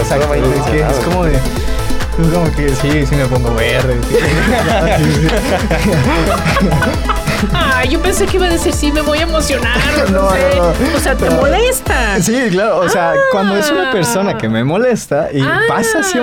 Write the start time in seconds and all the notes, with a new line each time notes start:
Already playing: E3 B3 C4 A4
0.10 A1 A3 A4, closed hi-hat, tambourine
0.22 A4 B5 D6, kick, clap, closed hi-hat, tambourine
0.33 G#3 A4, closed hi-hat, tambourine
0.44 A1 E3 A4, open hi-hat, high conga
0.56 A1 B3 A4, closed hi-hat, tambourine
0.67 A3 B4 C5 E5, kick, closed hi-hat, tambourine
0.78 A4, closed hi-hat, tambourine
0.89 A1 A4, open hi-hat, high conga
1.00 A1 A3 A4 C5, closed hi-hat, tambourine
1.12 A4, kick, clap, closed hi-hat, tambourine
1.22 G#3 A4, closed hi-hat, tambourine, high conga
1.34 A1 E3 C5 E5, open hi-hat
1.45 A1 B3 A4, closed hi-hat, tambourine
1.56 A3 A4, kick, closed hi-hat, tambourine
1.68 A4 C5 E5, closed hi-hat, tambourine, high conga
1.79 A2 A4, open hi-hat
1.90 A1 A3 A4, closed hi-hat, tambourine, high conga
2.01 A4 C5 A5, kick, clap, closed hi-hat, tambourine
2.12 G#3 A4, closed hi-hat, tambourine
2.23 A1 E3 A4, open hi-hat
2.34 A1 B3 A4, closed hi-hat, tambourine
2.45 A3 C5 A5, kick, closed hi-hat, tambourine
2.57 A4, closed hi-hat, tambourine
2.68 A1 A4, open hi-hat
2.79 A1 A3 C5 E5, clap, closed hi-hat, tambourine
2.90 A4, kick, clap, closed hi-hat, tambourine
3.02 G#3 A4, closed hi-hat, tambourine, high conga
3.13 A1 E3 C5 E5, open hi-hat
3.24 A1 B3 A4, closed hi-hat, tambourine
3.35 A3 A4, kick, closed hi-hat, tambourine
3.46 A4 B4 D5, closed hi-hat, tambourine, high conga
3.58 E2 A4, clap, open hi-hat
3.69 A1 A4, closed hi-hat, tambourine
3.80 A3 B4 D5, kick, clap, closed hi-hat, tambourine
3.90 A3 A4, closed hi-hat, tambourine
4.03 A1 C4 A4, open hi-hat, high conga
4.14 E1 A3 A4, closed hi-hat, tambourine
4.25 E3 G#3 G#4 E5 G#5, kick, closed hi-hat, ride, tambourine
4.36 G#4 B4, closed hi-hat, tambourine
4.47 E2 B4, open hi-hat, high conga
4.58 E2 G#3 G#4 E5, closed hi-hat, tambourine
4.69 G#4 B4, kick, clap, closed hi-hat, ride, tambourine
4.81 G#3 B4, closed hi-hat, tambourine, high conga
4.92 E2 E3 E5 G#5, open hi-hat
5.03 E2 B3 B4, closed hi-hat, tambourine
5.14 G#3 B4, kick, closed hi-hat, ride, tambourine
5.26 G#4 E5 G#5, closed hi-hat, tambourine, high conga
5.37 E1 B4, open hi-hat
5.48 E2 G#3 B4, closed hi-hat, tambourine, high conga
5.59 G#4 G#5 B5, kick, clap, closed hi-hat, ride, tambourine
5.70 G#3 B4, closed hi-hat, tambourine
5.82 E2 E3 B4, open hi-hat
5.92 E2 B3 B4, closed hi-hat, tambourine
6.04 G#3 G#5 B5, kick, closed hi-hat, ride, tambourine
6.15 G#4 E5, closed hi-hat, tambourine
6.26 E2 E5, open hi-hat
6.38 E2 G#3 E5 G#5, clap, closed hi-hat, tambourine
6.48 G#4 E5, kick, clap, closed hi-hat, ride, tambourine
6.60 G#3 E5, closed hi-hat, tambourine, high conga
6.71 E2 E3 G#5 B5, open hi-hat
6.82 E2 B3 E5, closed hi-hat, tambourine
6.94 G#3 E5, kick, closed hi-hat, ride, tambourine
7.04 G#4 G#5 B5, closed hi-hat, tambourine, high conga
7.16 E1 E5, clap, open hi-hat
7.27 E2 G#3 E5, closed hi-hat, tambourine
7.38 G#4 G#5 E6, kick, clap, closed hi-hat, ride, tambourine
7.49 G#3 E5, closed hi-hat, tambourine
7.61 E2 E3 E5, open hi-hat, high conga
7.72 E2 B3 E5, closed hi-hat, tambourine
7.83 A3 D4 A4 C5 A5, kick, closed hi-hat, ride, tambourine
7.94 A4 D5, closed hi-hat, tambourine
8.06 D2 D5, open hi-hat, high conga
8.17 D2 A3 C5 E5, closed hi-hat, tambourine
8.28 A4 D5, kick, clap, closed hi-hat, ride, tambourine
8.38 G#3 D5, closed hi-hat, tambourine, high conga
8.50 D2 E3 C5 A5, open hi-hat
8.61 D2 B3 D5, closed hi-hat, tambourine
8.73 A3 D5, kick, closed hi-hat, ride, tambourine
8.84 A4 D5 B5, closed hi-hat, tambourine, high conga
8.95 D1 D5, open hi-hat
9.06 D2 A3 D5, closed hi-hat, tambourine, high conga
9.17 A4 B5 D6, kick, clap, closed hi-hat, ride, tambourine
9.29 G#3 D5, closed hi-hat, tambourine
9.40 D2 E3 D5, open hi-hat
9.51 D2 B3 D5, closed hi-hat, tambourine
9.62 A3 C4 C5 A5, kick, closed hi-hat, ride, tambourine
9.73 A4 D5, closed hi-hat, tambourine
9.85 D2 D5, open hi-hat, high conga
9.96 D2 A3 C5 E5, clap, closed hi-hat, tambourine
10.07 A4 D5, kick, clap, closed hi-hat, ride, tambourine
10.18 G#3 D5, closed hi-hat, tambourine, high conga
10.29 D2 E3 C5 A5, open hi-hat
10.41 D2 B3 D5, closed hi-hat, tambourine
10.51 A3 D5, kick, closed hi-hat, ride, tambourine
10.63 A4 C5 E5, closed hi-hat, tambourine, high conga
10.74 D2 D5, clap, open hi-hat
10.85 D2 A3 D5, closed hi-hat, tambourine
10.97 A4 C5 E5, kick, clap, closed hi-hat, ride, tambourine
11.07 G#3 D5, closed hi-hat, tambourine
11.19 D2 E3 D5, open hi-hat, high conga
11.30 C2 B3 D5, closed hi-hat, tambourine
11.41 E3 A3 B3 C4 A4 E5, kick, snare
11.86 A1 A3 E5, kick, crash